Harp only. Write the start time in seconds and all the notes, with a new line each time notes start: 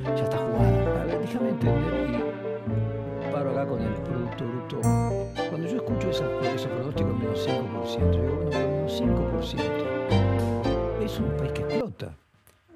Already playing: C3 A3 D4
0.05 C4
0.22 D4
0.40 C4
0.58 A#2
0.76 D4
0.93 A#3
1.11 D4
1.29 A#3
1.46 D4
1.64 A#2
1.82 A#3
1.99 D4
2.17 A#3
2.34 D4
2.52 A#3
2.69 A2
2.87 C#4
3.04 E3
3.23 C#4
3.40 E4
3.58 C#4
3.76 E3
3.95 C#4
4.13 E3
4.31 C#4
4.48 E4
4.66 C#4
4.84 A#2
5.01 D4
5.19 A#3
5.37 D4
5.55 G4
5.72 D4
5.89 A2
6.08 C4
6.25 A3
6.43 C4
6.60 F4
6.77 C4
6.95 G2
7.13 A#3
7.30 G3
7.47 A#3
7.65 E4
7.82 A#3
8.00 F2
8.18 D4
8.36 F3
8.52 D4
8.70 F4
8.87 D4
9.05 A#2
9.23 D4
9.40 F3
9.58 D4
9.75 F4
9.93 D4
10.10 G2
10.28 A#3
10.45 E4 G4
10.64 A2
10.82 A3
11.00 C#4 G4
11.18 D3
11.37 D4
11.54 A3
11.72 D4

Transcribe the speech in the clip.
ya está jugada. A ver, déjame entender y paro acá con el Producto Bruto cuando yo escucho esos pronósticos menos 5%, digo, bueno, pero menos 5%, es un país que explota.